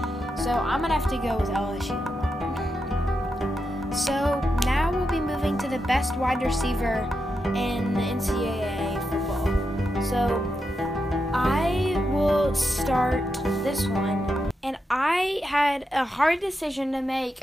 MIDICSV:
0, 0, Header, 1, 4, 480
1, 0, Start_track
1, 0, Key_signature, 1, "major"
1, 0, Tempo, 336511
1, 1987, Time_signature, 12, 3, 24, 8
1, 10144, Tempo, 333519
1, 20786, End_track
2, 0, Start_track
2, 0, Title_t, "Kora"
2, 0, Program_c, 0, 46
2, 0, Note_on_c, 0, 43, 87
2, 0, Note_on_c, 0, 59, 76
2, 0, Note_on_c, 0, 67, 60
2, 0, Note_on_c, 0, 76, 67
2, 307, Note_on_c, 0, 74, 66
2, 544, Note_on_c, 0, 52, 69
2, 616, Note_off_c, 0, 43, 0
2, 633, Note_off_c, 0, 67, 0
2, 789, Note_on_c, 0, 67, 65
2, 819, Note_off_c, 0, 76, 0
2, 1030, Note_on_c, 0, 66, 60
2, 1269, Note_off_c, 0, 59, 0
2, 1274, Note_on_c, 0, 59, 71
2, 1508, Note_off_c, 0, 67, 0
2, 1514, Note_on_c, 0, 67, 67
2, 1888, Note_off_c, 0, 74, 0
2, 1988, Note_on_c, 0, 43, 80
2, 2059, Note_off_c, 0, 52, 0
2, 2073, Note_off_c, 0, 66, 0
2, 2698, Note_off_c, 0, 59, 0
2, 2704, Note_on_c, 0, 59, 85
2, 3185, Note_on_c, 0, 74, 62
2, 3433, Note_on_c, 0, 52, 69
2, 3501, Note_off_c, 0, 43, 0
2, 3528, Note_off_c, 0, 67, 0
2, 3679, Note_on_c, 0, 67, 62
2, 3916, Note_on_c, 0, 66, 61
2, 4139, Note_off_c, 0, 59, 0
2, 4144, Note_on_c, 0, 59, 66
2, 4377, Note_off_c, 0, 67, 0
2, 4382, Note_on_c, 0, 67, 61
2, 4766, Note_off_c, 0, 74, 0
2, 4861, Note_on_c, 0, 43, 86
2, 4943, Note_off_c, 0, 52, 0
2, 4946, Note_off_c, 0, 66, 0
2, 5106, Note_on_c, 0, 76, 59
2, 5577, Note_off_c, 0, 59, 0
2, 5583, Note_on_c, 0, 59, 76
2, 6066, Note_on_c, 0, 74, 70
2, 6315, Note_on_c, 0, 52, 68
2, 6383, Note_off_c, 0, 43, 0
2, 6397, Note_off_c, 0, 67, 0
2, 6556, Note_on_c, 0, 67, 59
2, 6581, Note_off_c, 0, 76, 0
2, 6790, Note_on_c, 0, 66, 63
2, 7025, Note_off_c, 0, 59, 0
2, 7031, Note_on_c, 0, 59, 70
2, 7274, Note_off_c, 0, 67, 0
2, 7279, Note_on_c, 0, 67, 64
2, 7647, Note_off_c, 0, 74, 0
2, 7754, Note_on_c, 0, 43, 75
2, 7823, Note_off_c, 0, 52, 0
2, 7839, Note_off_c, 0, 66, 0
2, 8003, Note_on_c, 0, 76, 67
2, 8478, Note_off_c, 0, 59, 0
2, 8484, Note_on_c, 0, 59, 78
2, 8959, Note_on_c, 0, 74, 64
2, 9198, Note_on_c, 0, 52, 78
2, 9259, Note_off_c, 0, 43, 0
2, 9294, Note_off_c, 0, 67, 0
2, 9438, Note_on_c, 0, 67, 60
2, 9477, Note_off_c, 0, 76, 0
2, 9678, Note_on_c, 0, 66, 54
2, 9908, Note_off_c, 0, 59, 0
2, 9914, Note_on_c, 0, 59, 68
2, 10145, Note_off_c, 0, 67, 0
2, 10151, Note_on_c, 0, 67, 55
2, 10543, Note_off_c, 0, 74, 0
2, 10625, Note_on_c, 0, 43, 85
2, 10627, Note_on_c, 0, 71, 71
2, 10698, Note_off_c, 0, 52, 0
2, 10711, Note_off_c, 0, 66, 0
2, 11108, Note_off_c, 0, 71, 0
2, 11114, Note_on_c, 0, 71, 58
2, 11354, Note_on_c, 0, 55, 74
2, 11811, Note_off_c, 0, 43, 0
2, 11827, Note_on_c, 0, 43, 85
2, 11827, Note_on_c, 0, 72, 72
2, 11914, Note_off_c, 0, 59, 0
2, 11914, Note_off_c, 0, 71, 0
2, 12141, Note_off_c, 0, 43, 0
2, 12141, Note_off_c, 0, 55, 0
2, 12183, Note_off_c, 0, 67, 0
2, 12315, Note_on_c, 0, 71, 67
2, 12402, Note_off_c, 0, 72, 0
2, 12550, Note_on_c, 0, 52, 72
2, 12794, Note_on_c, 0, 67, 60
2, 13011, Note_off_c, 0, 52, 0
2, 13029, Note_on_c, 0, 52, 77
2, 13515, Note_off_c, 0, 71, 0
2, 13520, Note_on_c, 0, 43, 91
2, 13521, Note_on_c, 0, 71, 83
2, 13581, Note_off_c, 0, 52, 0
2, 13989, Note_off_c, 0, 71, 0
2, 13994, Note_on_c, 0, 71, 66
2, 14233, Note_on_c, 0, 55, 81
2, 14693, Note_off_c, 0, 43, 0
2, 14709, Note_on_c, 0, 43, 86
2, 14711, Note_on_c, 0, 72, 69
2, 14798, Note_off_c, 0, 71, 0
2, 14826, Note_off_c, 0, 67, 0
2, 15020, Note_off_c, 0, 43, 0
2, 15020, Note_off_c, 0, 55, 0
2, 15185, Note_on_c, 0, 71, 72
2, 15272, Note_off_c, 0, 72, 0
2, 15429, Note_on_c, 0, 52, 74
2, 15671, Note_on_c, 0, 67, 60
2, 15888, Note_off_c, 0, 52, 0
2, 15905, Note_on_c, 0, 52, 81
2, 16382, Note_off_c, 0, 71, 0
2, 16383, Note_on_c, 0, 43, 89
2, 16388, Note_on_c, 0, 71, 73
2, 16458, Note_off_c, 0, 52, 0
2, 17104, Note_on_c, 0, 55, 86
2, 17569, Note_off_c, 0, 43, 0
2, 17585, Note_on_c, 0, 43, 74
2, 17592, Note_on_c, 0, 72, 76
2, 17678, Note_off_c, 0, 71, 0
2, 17703, Note_off_c, 0, 67, 0
2, 17895, Note_off_c, 0, 43, 0
2, 17895, Note_off_c, 0, 55, 0
2, 18063, Note_on_c, 0, 71, 69
2, 18150, Note_off_c, 0, 72, 0
2, 18302, Note_on_c, 0, 52, 76
2, 18549, Note_on_c, 0, 67, 61
2, 18766, Note_off_c, 0, 52, 0
2, 18783, Note_on_c, 0, 52, 78
2, 19259, Note_off_c, 0, 71, 0
2, 19265, Note_on_c, 0, 71, 72
2, 19266, Note_on_c, 0, 43, 87
2, 19334, Note_off_c, 0, 52, 0
2, 19735, Note_off_c, 0, 71, 0
2, 19741, Note_on_c, 0, 71, 69
2, 19989, Note_on_c, 0, 55, 93
2, 20453, Note_off_c, 0, 43, 0
2, 20469, Note_on_c, 0, 43, 90
2, 20472, Note_on_c, 0, 72, 66
2, 20558, Note_off_c, 0, 71, 0
2, 20581, Note_off_c, 0, 67, 0
2, 20774, Note_off_c, 0, 43, 0
2, 20774, Note_off_c, 0, 55, 0
2, 20786, Note_off_c, 0, 72, 0
2, 20786, End_track
3, 0, Start_track
3, 0, Title_t, "Upright bass"
3, 0, Program_c, 1, 32
3, 0, Note_on_c, 1, 38, 92
3, 492, Note_off_c, 1, 38, 0
3, 533, Note_on_c, 1, 28, 84
3, 1211, Note_off_c, 1, 28, 0
3, 1258, Note_on_c, 1, 28, 79
3, 1710, Note_off_c, 1, 28, 0
3, 1744, Note_on_c, 1, 28, 76
3, 1969, Note_off_c, 1, 28, 0
3, 1982, Note_on_c, 1, 31, 75
3, 2657, Note_off_c, 1, 31, 0
3, 2701, Note_on_c, 1, 38, 86
3, 3377, Note_off_c, 1, 38, 0
3, 3424, Note_on_c, 1, 28, 94
3, 4099, Note_off_c, 1, 28, 0
3, 4147, Note_on_c, 1, 28, 89
3, 4597, Note_off_c, 1, 28, 0
3, 4629, Note_on_c, 1, 28, 80
3, 4854, Note_off_c, 1, 28, 0
3, 4865, Note_on_c, 1, 31, 75
3, 5540, Note_off_c, 1, 31, 0
3, 5582, Note_on_c, 1, 38, 86
3, 6258, Note_off_c, 1, 38, 0
3, 6310, Note_on_c, 1, 28, 108
3, 6982, Note_off_c, 1, 28, 0
3, 7027, Note_on_c, 1, 28, 83
3, 7476, Note_off_c, 1, 28, 0
3, 7507, Note_on_c, 1, 28, 80
3, 7729, Note_off_c, 1, 28, 0
3, 7738, Note_on_c, 1, 31, 79
3, 8414, Note_off_c, 1, 31, 0
3, 8463, Note_on_c, 1, 38, 92
3, 9135, Note_off_c, 1, 38, 0
3, 9188, Note_on_c, 1, 28, 91
3, 9857, Note_off_c, 1, 28, 0
3, 9905, Note_on_c, 1, 28, 82
3, 10352, Note_off_c, 1, 28, 0
3, 10391, Note_on_c, 1, 30, 71
3, 10613, Note_off_c, 1, 30, 0
3, 10623, Note_on_c, 1, 31, 89
3, 11073, Note_off_c, 1, 31, 0
3, 11106, Note_on_c, 1, 43, 83
3, 11331, Note_off_c, 1, 43, 0
3, 11344, Note_on_c, 1, 31, 98
3, 11794, Note_off_c, 1, 31, 0
3, 11823, Note_on_c, 1, 38, 98
3, 12066, Note_on_c, 1, 28, 94
3, 12088, Note_off_c, 1, 38, 0
3, 12739, Note_off_c, 1, 28, 0
3, 12787, Note_on_c, 1, 35, 87
3, 13235, Note_off_c, 1, 35, 0
3, 13268, Note_on_c, 1, 35, 86
3, 13492, Note_off_c, 1, 35, 0
3, 13510, Note_on_c, 1, 31, 86
3, 13957, Note_off_c, 1, 31, 0
3, 13986, Note_on_c, 1, 43, 90
3, 14211, Note_off_c, 1, 43, 0
3, 14222, Note_on_c, 1, 31, 94
3, 14672, Note_off_c, 1, 31, 0
3, 14698, Note_on_c, 1, 38, 92
3, 14945, Note_on_c, 1, 28, 94
3, 14966, Note_off_c, 1, 38, 0
3, 15617, Note_off_c, 1, 28, 0
3, 15662, Note_on_c, 1, 35, 91
3, 16111, Note_off_c, 1, 35, 0
3, 16147, Note_on_c, 1, 35, 83
3, 16370, Note_off_c, 1, 35, 0
3, 16380, Note_on_c, 1, 31, 98
3, 16830, Note_off_c, 1, 31, 0
3, 16861, Note_on_c, 1, 43, 79
3, 17086, Note_off_c, 1, 43, 0
3, 17101, Note_on_c, 1, 31, 91
3, 17549, Note_off_c, 1, 31, 0
3, 17579, Note_on_c, 1, 38, 93
3, 17816, Note_on_c, 1, 28, 99
3, 17838, Note_off_c, 1, 38, 0
3, 18490, Note_off_c, 1, 28, 0
3, 18541, Note_on_c, 1, 35, 104
3, 18989, Note_off_c, 1, 35, 0
3, 19020, Note_on_c, 1, 35, 79
3, 19244, Note_off_c, 1, 35, 0
3, 19262, Note_on_c, 1, 31, 80
3, 19709, Note_off_c, 1, 31, 0
3, 19748, Note_on_c, 1, 43, 96
3, 19969, Note_off_c, 1, 43, 0
3, 19982, Note_on_c, 1, 31, 84
3, 20429, Note_off_c, 1, 31, 0
3, 20462, Note_on_c, 1, 38, 86
3, 20700, Note_on_c, 1, 28, 90
3, 20721, Note_off_c, 1, 38, 0
3, 20786, Note_off_c, 1, 28, 0
3, 20786, End_track
4, 0, Start_track
4, 0, Title_t, "Calabash"
4, 51, Note_on_c, 9, 38, 63
4, 193, Note_off_c, 9, 38, 0
4, 291, Note_on_c, 9, 36, 56
4, 291, Note_on_c, 9, 38, 19
4, 410, Note_off_c, 9, 38, 0
4, 410, Note_on_c, 9, 38, 45
4, 434, Note_off_c, 9, 36, 0
4, 553, Note_off_c, 9, 38, 0
4, 769, Note_on_c, 9, 38, 60
4, 911, Note_off_c, 9, 38, 0
4, 1135, Note_on_c, 9, 38, 46
4, 1278, Note_off_c, 9, 38, 0
4, 1380, Note_on_c, 9, 38, 20
4, 1499, Note_off_c, 9, 38, 0
4, 1499, Note_on_c, 9, 36, 65
4, 1499, Note_on_c, 9, 38, 58
4, 1642, Note_off_c, 9, 36, 0
4, 1642, Note_off_c, 9, 38, 0
4, 1738, Note_on_c, 9, 38, 20
4, 1861, Note_off_c, 9, 38, 0
4, 1861, Note_on_c, 9, 38, 53
4, 1980, Note_on_c, 9, 36, 69
4, 2003, Note_off_c, 9, 38, 0
4, 2122, Note_off_c, 9, 36, 0
4, 2219, Note_on_c, 9, 38, 65
4, 2362, Note_off_c, 9, 38, 0
4, 2575, Note_on_c, 9, 36, 52
4, 2575, Note_on_c, 9, 38, 50
4, 2718, Note_off_c, 9, 36, 0
4, 2718, Note_off_c, 9, 38, 0
4, 2944, Note_on_c, 9, 38, 63
4, 3086, Note_off_c, 9, 38, 0
4, 3184, Note_on_c, 9, 36, 70
4, 3184, Note_on_c, 9, 38, 18
4, 3308, Note_off_c, 9, 38, 0
4, 3308, Note_on_c, 9, 38, 52
4, 3326, Note_off_c, 9, 36, 0
4, 3450, Note_off_c, 9, 38, 0
4, 3664, Note_on_c, 9, 38, 64
4, 3780, Note_on_c, 9, 36, 44
4, 3807, Note_off_c, 9, 38, 0
4, 3923, Note_off_c, 9, 36, 0
4, 4022, Note_on_c, 9, 38, 41
4, 4165, Note_off_c, 9, 38, 0
4, 4262, Note_on_c, 9, 38, 18
4, 4378, Note_on_c, 9, 36, 60
4, 4404, Note_off_c, 9, 38, 0
4, 4521, Note_off_c, 9, 36, 0
4, 4623, Note_on_c, 9, 38, 21
4, 4736, Note_off_c, 9, 38, 0
4, 4736, Note_on_c, 9, 38, 45
4, 4853, Note_on_c, 9, 36, 65
4, 4879, Note_off_c, 9, 38, 0
4, 4996, Note_off_c, 9, 36, 0
4, 5091, Note_on_c, 9, 38, 63
4, 5233, Note_off_c, 9, 38, 0
4, 5457, Note_on_c, 9, 36, 51
4, 5457, Note_on_c, 9, 38, 49
4, 5600, Note_off_c, 9, 36, 0
4, 5600, Note_off_c, 9, 38, 0
4, 5819, Note_on_c, 9, 38, 68
4, 5962, Note_off_c, 9, 38, 0
4, 6065, Note_on_c, 9, 36, 62
4, 6065, Note_on_c, 9, 38, 18
4, 6180, Note_off_c, 9, 38, 0
4, 6180, Note_on_c, 9, 38, 52
4, 6208, Note_off_c, 9, 36, 0
4, 6323, Note_off_c, 9, 38, 0
4, 6538, Note_on_c, 9, 38, 62
4, 6663, Note_on_c, 9, 36, 51
4, 6681, Note_off_c, 9, 38, 0
4, 6806, Note_off_c, 9, 36, 0
4, 6901, Note_on_c, 9, 38, 43
4, 7044, Note_off_c, 9, 38, 0
4, 7148, Note_on_c, 9, 38, 21
4, 7265, Note_off_c, 9, 38, 0
4, 7265, Note_on_c, 9, 36, 65
4, 7265, Note_on_c, 9, 38, 64
4, 7407, Note_off_c, 9, 36, 0
4, 7407, Note_off_c, 9, 38, 0
4, 7502, Note_on_c, 9, 38, 19
4, 7626, Note_off_c, 9, 38, 0
4, 7626, Note_on_c, 9, 38, 51
4, 7744, Note_off_c, 9, 38, 0
4, 7744, Note_on_c, 9, 36, 64
4, 7744, Note_on_c, 9, 38, 22
4, 7886, Note_off_c, 9, 36, 0
4, 7886, Note_off_c, 9, 38, 0
4, 7980, Note_on_c, 9, 38, 67
4, 8123, Note_off_c, 9, 38, 0
4, 8340, Note_on_c, 9, 36, 47
4, 8340, Note_on_c, 9, 38, 57
4, 8483, Note_off_c, 9, 36, 0
4, 8483, Note_off_c, 9, 38, 0
4, 8705, Note_on_c, 9, 38, 65
4, 8848, Note_off_c, 9, 38, 0
4, 8940, Note_on_c, 9, 36, 68
4, 9061, Note_on_c, 9, 38, 53
4, 9082, Note_off_c, 9, 36, 0
4, 9181, Note_off_c, 9, 38, 0
4, 9181, Note_on_c, 9, 38, 19
4, 9302, Note_off_c, 9, 38, 0
4, 9302, Note_on_c, 9, 38, 19
4, 9424, Note_off_c, 9, 38, 0
4, 9424, Note_on_c, 9, 38, 65
4, 9540, Note_on_c, 9, 36, 48
4, 9567, Note_off_c, 9, 38, 0
4, 9667, Note_on_c, 9, 38, 20
4, 9683, Note_off_c, 9, 36, 0
4, 9786, Note_off_c, 9, 38, 0
4, 9786, Note_on_c, 9, 38, 46
4, 9905, Note_off_c, 9, 38, 0
4, 9905, Note_on_c, 9, 38, 22
4, 10034, Note_off_c, 9, 38, 0
4, 10034, Note_on_c, 9, 38, 20
4, 10147, Note_off_c, 9, 38, 0
4, 10147, Note_on_c, 9, 36, 63
4, 10147, Note_on_c, 9, 38, 63
4, 10291, Note_off_c, 9, 36, 0
4, 10291, Note_off_c, 9, 38, 0
4, 10510, Note_on_c, 9, 38, 47
4, 10629, Note_off_c, 9, 38, 0
4, 10629, Note_on_c, 9, 36, 61
4, 10629, Note_on_c, 9, 38, 19
4, 10773, Note_off_c, 9, 36, 0
4, 10773, Note_off_c, 9, 38, 0
4, 11106, Note_on_c, 9, 38, 20
4, 11223, Note_off_c, 9, 38, 0
4, 11223, Note_on_c, 9, 38, 44
4, 11350, Note_off_c, 9, 38, 0
4, 11350, Note_on_c, 9, 38, 20
4, 11470, Note_off_c, 9, 38, 0
4, 11470, Note_on_c, 9, 38, 18
4, 11591, Note_off_c, 9, 38, 0
4, 11591, Note_on_c, 9, 38, 20
4, 11705, Note_off_c, 9, 38, 0
4, 11705, Note_on_c, 9, 38, 20
4, 11824, Note_on_c, 9, 36, 61
4, 11849, Note_off_c, 9, 38, 0
4, 11948, Note_on_c, 9, 38, 48
4, 11967, Note_off_c, 9, 36, 0
4, 12092, Note_off_c, 9, 38, 0
4, 12189, Note_on_c, 9, 38, 20
4, 12312, Note_off_c, 9, 38, 0
4, 12312, Note_on_c, 9, 38, 18
4, 12428, Note_on_c, 9, 36, 42
4, 12456, Note_off_c, 9, 38, 0
4, 12572, Note_off_c, 9, 36, 0
4, 12664, Note_on_c, 9, 38, 41
4, 12792, Note_off_c, 9, 38, 0
4, 12792, Note_on_c, 9, 38, 19
4, 12912, Note_off_c, 9, 38, 0
4, 12912, Note_on_c, 9, 38, 20
4, 13028, Note_on_c, 9, 36, 62
4, 13056, Note_off_c, 9, 38, 0
4, 13172, Note_off_c, 9, 36, 0
4, 13383, Note_on_c, 9, 38, 51
4, 13503, Note_off_c, 9, 38, 0
4, 13503, Note_on_c, 9, 36, 67
4, 13503, Note_on_c, 9, 38, 22
4, 13647, Note_off_c, 9, 36, 0
4, 13647, Note_off_c, 9, 38, 0
4, 13982, Note_on_c, 9, 38, 20
4, 14097, Note_off_c, 9, 38, 0
4, 14097, Note_on_c, 9, 36, 50
4, 14097, Note_on_c, 9, 38, 52
4, 14219, Note_off_c, 9, 38, 0
4, 14219, Note_on_c, 9, 38, 20
4, 14241, Note_off_c, 9, 36, 0
4, 14338, Note_off_c, 9, 38, 0
4, 14338, Note_on_c, 9, 38, 18
4, 14460, Note_off_c, 9, 38, 0
4, 14460, Note_on_c, 9, 38, 19
4, 14581, Note_off_c, 9, 38, 0
4, 14581, Note_on_c, 9, 38, 19
4, 14694, Note_on_c, 9, 36, 55
4, 14725, Note_off_c, 9, 38, 0
4, 14813, Note_on_c, 9, 38, 50
4, 14838, Note_off_c, 9, 36, 0
4, 14957, Note_off_c, 9, 38, 0
4, 15054, Note_on_c, 9, 38, 17
4, 15178, Note_off_c, 9, 38, 0
4, 15178, Note_on_c, 9, 38, 18
4, 15290, Note_on_c, 9, 36, 38
4, 15322, Note_off_c, 9, 38, 0
4, 15433, Note_off_c, 9, 36, 0
4, 15527, Note_on_c, 9, 38, 36
4, 15644, Note_off_c, 9, 38, 0
4, 15644, Note_on_c, 9, 38, 17
4, 15768, Note_off_c, 9, 38, 0
4, 15768, Note_on_c, 9, 38, 16
4, 15888, Note_on_c, 9, 36, 52
4, 15911, Note_off_c, 9, 38, 0
4, 16032, Note_off_c, 9, 36, 0
4, 16248, Note_on_c, 9, 38, 45
4, 16370, Note_off_c, 9, 38, 0
4, 16370, Note_on_c, 9, 36, 51
4, 16370, Note_on_c, 9, 38, 18
4, 16514, Note_off_c, 9, 36, 0
4, 16514, Note_off_c, 9, 38, 0
4, 16848, Note_on_c, 9, 38, 17
4, 16974, Note_off_c, 9, 38, 0
4, 16974, Note_on_c, 9, 36, 45
4, 16974, Note_on_c, 9, 38, 42
4, 17098, Note_off_c, 9, 38, 0
4, 17098, Note_on_c, 9, 38, 16
4, 17117, Note_off_c, 9, 36, 0
4, 17215, Note_off_c, 9, 38, 0
4, 17215, Note_on_c, 9, 38, 17
4, 17339, Note_off_c, 9, 38, 0
4, 17339, Note_on_c, 9, 38, 18
4, 17463, Note_off_c, 9, 38, 0
4, 17463, Note_on_c, 9, 38, 17
4, 17573, Note_on_c, 9, 36, 60
4, 17607, Note_off_c, 9, 38, 0
4, 17697, Note_on_c, 9, 38, 42
4, 17717, Note_off_c, 9, 36, 0
4, 17841, Note_off_c, 9, 38, 0
4, 17945, Note_on_c, 9, 38, 18
4, 18061, Note_off_c, 9, 38, 0
4, 18061, Note_on_c, 9, 38, 17
4, 18183, Note_on_c, 9, 36, 46
4, 18205, Note_off_c, 9, 38, 0
4, 18327, Note_off_c, 9, 36, 0
4, 18426, Note_on_c, 9, 38, 42
4, 18546, Note_off_c, 9, 38, 0
4, 18546, Note_on_c, 9, 38, 17
4, 18673, Note_off_c, 9, 38, 0
4, 18673, Note_on_c, 9, 38, 16
4, 18785, Note_on_c, 9, 36, 56
4, 18817, Note_off_c, 9, 38, 0
4, 18929, Note_off_c, 9, 36, 0
4, 19151, Note_on_c, 9, 38, 49
4, 19267, Note_on_c, 9, 36, 62
4, 19295, Note_off_c, 9, 38, 0
4, 19388, Note_on_c, 9, 38, 18
4, 19411, Note_off_c, 9, 36, 0
4, 19532, Note_off_c, 9, 38, 0
4, 19741, Note_on_c, 9, 38, 21
4, 19860, Note_off_c, 9, 38, 0
4, 19860, Note_on_c, 9, 36, 53
4, 19860, Note_on_c, 9, 38, 47
4, 19980, Note_off_c, 9, 38, 0
4, 19980, Note_on_c, 9, 38, 21
4, 20004, Note_off_c, 9, 36, 0
4, 20124, Note_off_c, 9, 38, 0
4, 20458, Note_on_c, 9, 36, 60
4, 20579, Note_on_c, 9, 38, 54
4, 20602, Note_off_c, 9, 36, 0
4, 20698, Note_off_c, 9, 38, 0
4, 20698, Note_on_c, 9, 38, 22
4, 20786, Note_off_c, 9, 38, 0
4, 20786, End_track
0, 0, End_of_file